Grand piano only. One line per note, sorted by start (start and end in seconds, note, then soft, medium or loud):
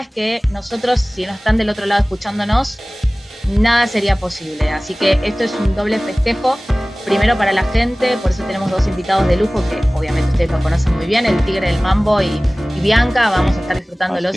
4.60 4.74 A#3 medium
4.60 4.74 D4 medium
4.60 4.74 D#4 medium
4.60 4.74 F4 loud
5.00 5.49 A#3 medium
5.00 5.50 D4 medium
5.00 5.50 D#4 medium
5.00 5.50 F4 loud
5.52 5.60 A#3 medium
5.52 5.60 D4 medium
5.52 5.60 D#4 medium
5.52 5.61 F4 medium
5.91 6.04 A#3 medium
5.91 6.04 D4 medium
5.91 6.05 D#4 medium
5.91 6.05 F4 medium
6.31 6.38 A#3 medium
6.31 6.39 D4 medium
6.31 6.39 D#4 medium
6.31 6.39 F4 medium
6.69 6.82 A3 medium
6.69 6.83 C4 medium
6.69 6.83 D#4 medium
6.69 6.83 G4 loud
7.09 7.58 A3 medium
7.09 7.58 C4 medium
7.09 7.59 D#4 medium
7.09 7.59 G4 loud
7.61 7.69 A3 medium
7.61 7.69 C4 medium
7.61 7.69 D#4 medium
7.61 7.69 G4 medium
7.99 8.13 A3 medium
7.99 8.13 C4 medium
7.99 8.13 D#4 medium
7.99 8.14 G4 medium
8.39 8.47 A3 medium
8.39 8.47 C4 medium
8.39 8.48 D#4 medium
8.39 8.48 G4 medium
8.78 8.91 A#3 medium
8.78 8.92 D4 medium
8.78 8.92 D#4 medium
8.78 8.92 F4 loud
9.18 9.67 A#3 medium
9.18 9.67 D4 medium
9.18 9.67 D#4 medium
9.18 9.67 F4 loud
9.70 9.78 A#3 medium
9.70 9.78 D4 medium
9.70 9.78 D#4 medium
9.70 9.78 F4 medium
10.08 10.22 A#3 medium
10.08 10.22 D4 medium
10.08 10.22 D#4 medium
10.08 10.22 F4 medium
10.48 10.56 A#3 medium
10.48 10.56 D4 medium
10.48 10.56 D#4 medium
10.48 10.56 F4 medium
10.86 11.00 A3 medium
10.86 11.00 C4 medium
10.86 11.00 D4 medium
10.86 11.00 F4 loud
11.27 11.76 A3 medium
11.27 11.76 C4 medium
11.27 11.76 D4 medium
11.27 11.76 F4 loud
11.79 11.86 A3 medium
11.79 11.87 C4 medium
11.79 11.87 D4 medium
11.79 11.87 F4 medium
12.17 12.31 A3 medium
12.17 12.31 C4 medium
12.17 12.31 D4 medium
12.17 12.31 F4 medium
12.57 12.65 A3 medium
12.57 12.65 C4 medium
12.57 12.65 D4 medium
12.57 12.65 F4 medium
12.96 13.09 A#3 loud
12.96 13.09 D4 medium
12.96 13.09 D#4 medium
12.96 13.09 F4 loud
13.36 13.79 A#3 medium
13.36 13.79 D4 medium
13.36 13.79 D#4 medium
13.36 13.79 F4 loud